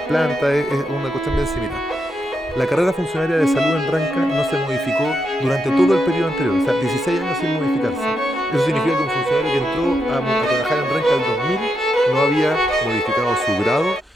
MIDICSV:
0, 0, Header, 1, 2, 480
1, 0, Start_track
1, 0, Key_signature, 4, "major"
1, 0, Tempo, 820793
1, 534, Time_signature, 3, 2, 24, 8
1, 1974, Key_signature, 4, "minor"
1, 1975, Tempo, 758534
1, 2935, Tempo, 801068
1, 3895, Tempo, 737101
1, 5815, Tempo, 786370
1, 6775, Tempo, 743494
1, 8706, End_track
2, 0, Start_track
2, 0, Title_t, "Violin"
2, 0, Program_c, 0, 40
2, 49, Note_on_c, 0, 59, 80
2, 168, Note_off_c, 0, 59, 0
2, 173, Note_on_c, 0, 75, 60
2, 293, Note_off_c, 0, 75, 0
2, 296, Note_on_c, 0, 69, 58
2, 412, Note_off_c, 0, 69, 0
2, 414, Note_on_c, 0, 73, 57
2, 528, Note_on_c, 0, 64, 62
2, 534, Note_off_c, 0, 73, 0
2, 1000, Note_off_c, 0, 64, 0
2, 1005, Note_on_c, 0, 66, 58
2, 1122, Note_on_c, 0, 76, 56
2, 1127, Note_off_c, 0, 66, 0
2, 1240, Note_on_c, 0, 68, 51
2, 1247, Note_off_c, 0, 76, 0
2, 1360, Note_on_c, 0, 75, 51
2, 1364, Note_off_c, 0, 68, 0
2, 1487, Note_off_c, 0, 75, 0
2, 1487, Note_on_c, 0, 71, 61
2, 1605, Note_on_c, 0, 69, 53
2, 1608, Note_off_c, 0, 71, 0
2, 1731, Note_on_c, 0, 68, 51
2, 1732, Note_off_c, 0, 69, 0
2, 1851, Note_on_c, 0, 66, 53
2, 1852, Note_off_c, 0, 68, 0
2, 1971, Note_off_c, 0, 66, 0
2, 1971, Note_on_c, 0, 61, 83
2, 2093, Note_off_c, 0, 61, 0
2, 2100, Note_on_c, 0, 76, 71
2, 2218, Note_off_c, 0, 76, 0
2, 2223, Note_on_c, 0, 68, 63
2, 2340, Note_off_c, 0, 68, 0
2, 2342, Note_on_c, 0, 75, 69
2, 2454, Note_on_c, 0, 61, 71
2, 2458, Note_off_c, 0, 75, 0
2, 2571, Note_on_c, 0, 76, 74
2, 2573, Note_off_c, 0, 61, 0
2, 2691, Note_off_c, 0, 76, 0
2, 2692, Note_on_c, 0, 68, 67
2, 2808, Note_on_c, 0, 75, 68
2, 2810, Note_off_c, 0, 68, 0
2, 2921, Note_on_c, 0, 76, 80
2, 2928, Note_off_c, 0, 75, 0
2, 3041, Note_off_c, 0, 76, 0
2, 3042, Note_on_c, 0, 78, 70
2, 3159, Note_on_c, 0, 68, 68
2, 3162, Note_off_c, 0, 78, 0
2, 3282, Note_on_c, 0, 75, 67
2, 3285, Note_off_c, 0, 68, 0
2, 3408, Note_on_c, 0, 61, 83
2, 3412, Note_off_c, 0, 75, 0
2, 3537, Note_off_c, 0, 61, 0
2, 3544, Note_on_c, 0, 71, 69
2, 3660, Note_on_c, 0, 68, 65
2, 3662, Note_off_c, 0, 71, 0
2, 3776, Note_off_c, 0, 68, 0
2, 3776, Note_on_c, 0, 69, 69
2, 3885, Note_on_c, 0, 61, 75
2, 3889, Note_off_c, 0, 69, 0
2, 4009, Note_off_c, 0, 61, 0
2, 4009, Note_on_c, 0, 71, 70
2, 4133, Note_off_c, 0, 71, 0
2, 4135, Note_on_c, 0, 68, 69
2, 4255, Note_on_c, 0, 69, 67
2, 4257, Note_off_c, 0, 68, 0
2, 4378, Note_off_c, 0, 69, 0
2, 4381, Note_on_c, 0, 66, 83
2, 4498, Note_on_c, 0, 63, 68
2, 4501, Note_off_c, 0, 66, 0
2, 4619, Note_off_c, 0, 63, 0
2, 4623, Note_on_c, 0, 61, 70
2, 4741, Note_off_c, 0, 61, 0
2, 4746, Note_on_c, 0, 59, 66
2, 4863, Note_off_c, 0, 59, 0
2, 4868, Note_on_c, 0, 57, 92
2, 4984, Note_off_c, 0, 57, 0
2, 4999, Note_on_c, 0, 73, 75
2, 5109, Note_off_c, 0, 73, 0
2, 5110, Note_on_c, 0, 66, 69
2, 5224, Note_off_c, 0, 66, 0
2, 5233, Note_on_c, 0, 71, 80
2, 5345, Note_off_c, 0, 71, 0
2, 5348, Note_on_c, 0, 57, 75
2, 5461, Note_off_c, 0, 57, 0
2, 5462, Note_on_c, 0, 73, 79
2, 5576, Note_off_c, 0, 73, 0
2, 5583, Note_on_c, 0, 66, 74
2, 5696, Note_off_c, 0, 66, 0
2, 5703, Note_on_c, 0, 71, 79
2, 5816, Note_off_c, 0, 71, 0
2, 5822, Note_on_c, 0, 68, 85
2, 5930, Note_off_c, 0, 68, 0
2, 5932, Note_on_c, 0, 64, 73
2, 6047, Note_off_c, 0, 64, 0
2, 6057, Note_on_c, 0, 61, 72
2, 6172, Note_off_c, 0, 61, 0
2, 6172, Note_on_c, 0, 59, 71
2, 6295, Note_off_c, 0, 59, 0
2, 6296, Note_on_c, 0, 57, 98
2, 6418, Note_off_c, 0, 57, 0
2, 6433, Note_on_c, 0, 75, 83
2, 6545, Note_off_c, 0, 75, 0
2, 6557, Note_on_c, 0, 66, 73
2, 6664, Note_off_c, 0, 66, 0
2, 6671, Note_on_c, 0, 73, 80
2, 6779, Note_off_c, 0, 73, 0
2, 6784, Note_on_c, 0, 71, 96
2, 6898, Note_off_c, 0, 71, 0
2, 6904, Note_on_c, 0, 69, 79
2, 7017, Note_off_c, 0, 69, 0
2, 7025, Note_on_c, 0, 66, 74
2, 7138, Note_off_c, 0, 66, 0
2, 7143, Note_on_c, 0, 68, 80
2, 7257, Note_off_c, 0, 68, 0
2, 7267, Note_on_c, 0, 69, 99
2, 7378, Note_off_c, 0, 69, 0
2, 7384, Note_on_c, 0, 71, 84
2, 7498, Note_off_c, 0, 71, 0
2, 7506, Note_on_c, 0, 69, 85
2, 7619, Note_off_c, 0, 69, 0
2, 7631, Note_on_c, 0, 68, 79
2, 7741, Note_off_c, 0, 68, 0
2, 7748, Note_on_c, 0, 66, 109
2, 7859, Note_off_c, 0, 66, 0
2, 7867, Note_on_c, 0, 75, 88
2, 7978, Note_off_c, 0, 75, 0
2, 7987, Note_on_c, 0, 69, 78
2, 8097, Note_off_c, 0, 69, 0
2, 8106, Note_on_c, 0, 73, 80
2, 8215, Note_on_c, 0, 66, 92
2, 8216, Note_off_c, 0, 73, 0
2, 8330, Note_on_c, 0, 75, 81
2, 8331, Note_off_c, 0, 66, 0
2, 8448, Note_off_c, 0, 75, 0
2, 8456, Note_on_c, 0, 69, 79
2, 8571, Note_on_c, 0, 73, 88
2, 8572, Note_off_c, 0, 69, 0
2, 8690, Note_off_c, 0, 73, 0
2, 8706, End_track
0, 0, End_of_file